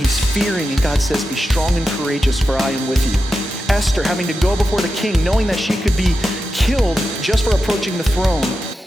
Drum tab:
CC |xxxxxxxx|xxxxxxxx|xxxxxxxx|xxxxxx--|
SD |--o---o-|--o---o-|--o---o-|--o---oo|
BD |oo--oo--|oo--oo--|oo--oo--|oo--oo--|

CC |xxxxxxxx|xxxxxxxx|
SD |--o---o-|--o---o-|
BD |oo--oo--|oo--oo--|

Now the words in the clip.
he's fearing, and God says, Be strong and courageous, for I am with you. Esther having to go before the king, knowing that she could be killed just for approaching the throne.